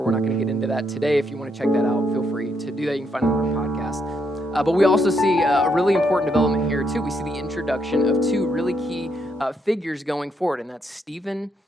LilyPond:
\new Staff \with { instrumentName = "Upright piano" } { \time 4/4 \key a \major \tempo 4 = 76 << { r1 | r2 r8 a''16 gis''16 fis''8 d''8 | r1 | } \\ { a,2 <a cis' gis'>2 | d,2 <d' fis' cis''>2 | d,2 <b d' a'>2 | } >> }